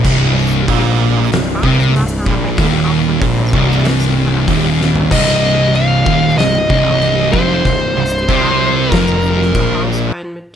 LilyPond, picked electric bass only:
\new Staff \with { instrumentName = "Picked electric bass" } { \clef bass \time 4/4 \key c \minor \tempo 4 = 95 c,,4 bes,,4 c,,8 c,8 c,,8 bes,,8 | ees,,4 bes,,8 c,,4. ees,,4 | c,,4. ees,,8 c,,8 c,,4 f,,8 | c,,8 c,,8 c,4 f,,4 bes,,4 | }